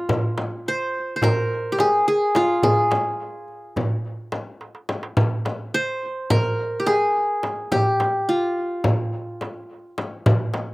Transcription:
0.00 0.97 F4 medium
0.09 darbuka dum medium
0.09 frame drum medium
0.38 darbuka tek medium
0.38 frame drum medium
0.66 1.16 C5 medium
0.66 darbuka ka soft
1.16 2.22 C5 medium
1.22 2.37 A#4 medium
1.22 darbuka dum medium
1.22 frame drum medium
1.51 darbuka ka soft
1.72 1.86 G4 medium
1.79 2.07 G#4 medium
1.79 darbuka tek medium
1.79 frame drum medium
2.08 2.63 G#4 medium
2.35 3.71 F4 medium
2.35 darbuka tek medium
2.35 frame drum medium
2.63 3.85 G#4 medium
2.63 darbuka dum medium
2.63 frame drum medium
2.91 darbuka tek medium
2.91 frame drum medium
3.20 darbuka ka soft
3.48 darbuka ka soft
3.76 darbuka dum medium
3.76 frame drum medium
4.05 darbuka ka soft
4.32 darbuka tek medium
4.32 frame drum medium
4.61 darbuka tek soft
4.75 darbuka ka medium
4.89 darbuka tek medium
4.89 frame drum medium
5.03 darbuka ka medium
5.17 darbuka dum medium
5.17 frame drum medium
5.45 darbuka tek medium
5.45 frame drum medium
5.74 6.80 C5 medium
6.30 7.44 A#4 medium
6.30 frame drum medium
6.30 darbuka dum medium
6.59 darbuka ka soft
6.80 6.92 G4 medium
6.86 7.78 G#4 medium
6.86 darbuka tek medium
6.86 frame drum medium
7.43 darbuka tek medium
7.43 frame drum medium
7.72 8.97 G4 medium
7.72 frame drum medium
7.72 darbuka dum medium
8.00 darbuka tek medium
8.00 frame drum medium
8.29 9.94 F4 medium
8.29 darbuka ka soft
8.84 frame drum medium
8.84 darbuka dum medium
9.13 darbuka ka soft
9.41 darbuka tek medium
9.41 frame drum medium
9.98 darbuka tek medium
9.98 frame drum medium
10.26 darbuka dum medium
10.26 frame drum loud
10.54 darbuka tek medium
10.54 frame drum medium

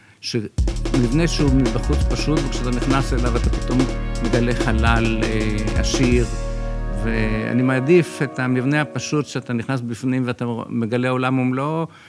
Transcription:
0.58 1.85 D#1 loud
0.58 1.81 A#3 loud
0.58 1.81 D#4 loud
0.58 1.81 F#4 medium
0.58 1.81 C#5 loud
0.58 kick loud
0.58 closed hi-hat medium
0.68 snare soft
0.76 closed hi-hat medium
0.85 snare soft
0.94 snare loud
0.94 closed hi-hat medium
1.03 snare soft
1.12 closed hi-hat medium
1.30 closed hi-hat medium
1.39 snare soft
1.48 kick medium
1.48 closed hi-hat medium
1.66 snare loud
1.66 closed hi-hat medium
1.83 2.00 C#2 medium
1.83 closed hi-hat medium
1.93 snare medium
2.01 2.89 D#1 loud
2.01 3.24 A#3 loud
2.01 3.24 D#4 medium
2.01 3.24 F#4 medium
2.01 3.24 C#5 loud
2.01 kick loud
2.01 closed hi-hat medium
2.11 snare soft
2.19 snare soft
2.19 closed hi-hat medium
2.37 snare loud
2.37 closed hi-hat medium
2.46 closed hi-hat soft
2.55 snare soft
2.55 closed hi-hat medium
2.64 closed hi-hat soft
2.72 closed hi-hat medium
2.82 snare medium
2.90 3.07 D#1 medium
2.90 snare loud
2.90 closed hi-hat medium
3.00 snare soft
3.08 3.43 G#1 medium
3.08 closed hi-hat medium
3.17 snare soft
3.26 snare soft
3.26 closed hi-hat medium
3.35 snare soft
3.44 4.71 D#1 loud
3.44 4.67 A#3 loud
3.44 4.67 C#4 medium
3.44 4.67 F4 loud
3.44 4.67 C#5 loud
3.44 kick loud
3.44 closed hi-hat medium
3.53 snare soft
3.62 closed hi-hat medium
3.71 snare soft
3.80 snare loud
3.80 closed hi-hat medium
3.89 snare soft
4.15 closed hi-hat medium
4.25 snare medium
4.33 snare loud
4.33 closed hi-hat medium
4.51 closed hi-hat medium
4.60 snare loud
4.60 closed hi-hat medium
4.69 4.85 C#2 medium
4.78 closed hi-hat medium
4.87 5.75 D#1 loud
4.87 6.10 A#3 loud
4.87 6.10 C#4 loud
4.87 6.10 F4 loud
4.87 6.10 C#5 loud
4.87 kick loud
4.87 closed hi-hat medium
4.96 snare soft
5.05 snare soft
5.05 closed hi-hat medium
5.23 snare loud
5.23 closed hi-hat medium
5.32 closed hi-hat soft
5.40 snare soft
5.40 closed hi-hat medium
5.50 closed hi-hat soft
5.58 closed hi-hat medium
5.68 snare medium
5.76 6.02 D#1 loud
5.76 kick medium
5.76 closed hi-hat medium
5.86 closed hi-hat soft
5.94 snare loud
5.94 closed hi-hat medium
6.03 6.11 D#1 loud
6.03 snare loud
6.03 closed hi-hat medium
6.12 7.33 D#1 loud
6.12 9.77 A#3 loud
6.12 9.77 D#4 medium
6.12 9.77 F#4 medium
6.12 9.77 C#5 loud
6.12 kick loud
6.12 crash medium

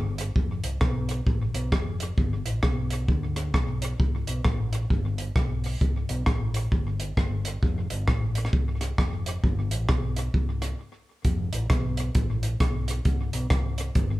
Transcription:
0.00 0.29 G1 medium
0.18 closed hi-hat medium
0.36 0.59 F1 medium
0.36 kick loud
0.63 0.78 C2 medium
0.63 closed hi-hat medium
0.81 1.20 B1 medium
0.81 kick loud
0.81 cross-stick loud
1.09 closed hi-hat medium
1.27 1.50 A1 medium
1.27 kick loud
1.54 1.69 B1 medium
1.54 closed hi-hat medium
1.72 2.11 F1 medium
1.72 kick loud
1.72 cross-stick loud
2.00 closed hi-hat medium
2.18 2.42 G1 medium
2.18 kick loud
2.45 2.60 A1 medium
2.45 closed hi-hat medium
2.63 3.09 B1 medium
2.63 kick loud
2.63 cross-stick loud
2.90 closed hi-hat medium
3.08 3.54 D2 loud
3.08 kick loud
3.36 cross-stick medium
3.36 closed hi-hat medium
3.54 3.93 B1 medium
3.54 kick loud
3.54 cross-stick loud
3.82 closed hi-hat medium
4.00 4.23 C2 medium
4.00 kick loud
4.27 4.43 B1 medium
4.27 closed hi-hat medium
4.45 4.84 A1 medium
4.45 kick loud
4.45 cross-stick loud
4.73 closed hi-hat medium
4.90 5.29 G1 medium
4.90 kick loud
5.18 closed hi-hat medium
5.36 5.74 B1 medium
5.36 kick loud
5.36 cross-stick loud
5.64 open hi-hat soft
5.81 6.05 C2 medium
5.81 kick loud
5.81 hi-hat pedal medium
6.09 6.24 B1 loud
6.09 closed hi-hat medium
6.26 6.65 A1 loud
6.26 kick loud
6.26 cross-stick loud
6.54 closed hi-hat medium
6.72 7.10 G1 medium
6.72 kick loud
7.00 closed hi-hat medium
7.17 7.56 G1 medium
7.17 kick loud
7.17 cross-stick loud
7.45 closed hi-hat medium
7.63 7.86 F1 loud
7.63 kick loud
7.90 8.06 G1 medium
7.90 closed hi-hat medium
8.08 8.47 A1 medium
8.08 kick loud
8.08 cross-stick loud
8.35 closed hi-hat medium
8.45 cross-stick medium
8.53 8.92 C2 medium
8.53 kick loud
8.81 cross-stick medium
8.81 closed hi-hat medium
8.98 9.37 F1 medium
8.98 kick loud
8.98 cross-stick loud
9.26 closed hi-hat medium
9.44 9.71 G1 medium
9.44 kick loud
9.71 9.86 A1 medium
9.71 closed hi-hat medium
9.89 10.28 B1 medium
9.89 kick loud
9.89 cross-stick loud
10.16 closed hi-hat medium
10.34 10.73 C2 loud
10.34 kick loud
10.62 cross-stick medium
10.62 closed hi-hat medium
11.25 11.48 F1 loud
11.25 kick medium
11.25 closed hi-hat medium
11.52 11.67 A1 loud
11.52 closed hi-hat medium
11.70 12.09 B1 loud
11.70 kick loud
11.70 cross-stick loud
11.70 closed hi-hat medium
11.97 closed hi-hat medium
12.15 12.54 A1 loud
12.15 kick loud
12.15 closed hi-hat medium
12.43 closed hi-hat medium
12.60 12.99 B1 medium
12.60 kick loud
12.60 cross-stick loud
12.60 closed hi-hat medium
12.88 closed hi-hat medium
13.05 13.29 C2 loud
13.05 kick loud
13.05 closed hi-hat medium
13.33 13.48 B1 medium
13.33 closed hi-hat medium
13.50 13.89 C2 medium
13.50 kick loud
13.50 cross-stick loud
13.50 closed hi-hat medium
13.78 closed hi-hat medium
13.95 14.20 G1 medium
13.95 kick loud
13.95 closed hi-hat medium

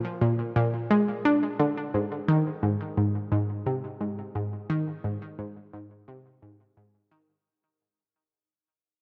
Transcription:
0.21 0.42 A#2 medium
0.56 0.87 A#2 medium
0.91 1.11 G#3 medium
1.25 1.56 D4 medium
1.59 1.80 D3 medium
1.94 2.15 G#2 medium
2.28 2.49 D#3 medium
2.63 2.75 G#2 medium
2.97 3.18 G#2 medium
3.32 3.63 G#2 medium
3.66 3.97 C3 medium
4.01 4.22 G#2 medium
4.35 4.56 G#2 medium
4.70 4.91 D#3 loud
5.04 5.17 G#2 medium
5.39 5.60 G#2 medium
5.73 6.04 G#2 medium
6.08 6.39 C3 medium
6.42 6.63 G#2 medium
6.77 6.98 G#2 medium
7.11 7.32 D#3 medium

